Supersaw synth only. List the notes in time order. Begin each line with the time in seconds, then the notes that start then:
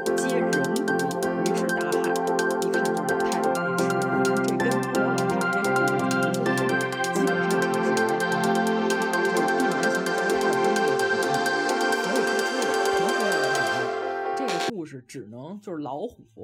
Already playing: F4 G4 A4 C5 G5
0.18 F4 G4 A4 C5 G5
0.53 F4 G4 A4 C5
0.88 F4 G4 A4 C5 G5
1.23 F4 G4 A4 C5 G5
1.69 F4 G4 A4 C5 G5
2.04 F4 G4 A4 C5 G5
2.39 F4 G4 A4 C5 G5
2.74 F4 G4 A4 C5 G5
3.09 F4 G4 A4 C5 G5
3.55 G4 C5 F5
3.90 G4 C5 F5
4.25 G4 C5 F5
4.60 G4 C5 A5
4.95 G4 C5 F5
5.41 G4 C5 F5
5.76 G4 C5 F5
6.11 G4 C5 F5
6.46 G4 C5 A5
6.69 G4 C5 G5
6.92 G4 C5 G5
7.27 F4 G4 A4 C5 G5
7.62 F4 G4 A4 C5 G5
7.97 F4 G4 A4 C5 G5
8.20 F4 G4 A4 C5 G5
8.55 F4 G4 A4 C5 G5
8.90 F4 G4 A4 C5 G5
9.13 F4 G4 A4 C5 G5
9.48 F4 G4 A4 C5 G5
9.83 F4 G4 A4 C5 G5
10.06 F4 G4 A4 C5 G5
10.41 F4 G4 A4 C5 G5
10.76 F4 G4 A4 C5 G5
10.99 F4 G4 A4 C5 G5
11.34 F4 G4 A4 C5 G5
11.46 F4 G4 A4 C5 G5
11.81 F4 G4 A4 C5 G5
11.92 F4 G4 A4 C5 G5
12.27 F4 G4 A4 C5 G5
12.39 F4 G4 A4 C5 G5
12.74 F4 G4 A4 C5 G5
12.85 F4 G4 A4 C5 G5
13.09 F4 G4 A4 C5 G5
13.32 F4 G4 A4 C5 G5
13.55 F4 G4 A4 C5 G5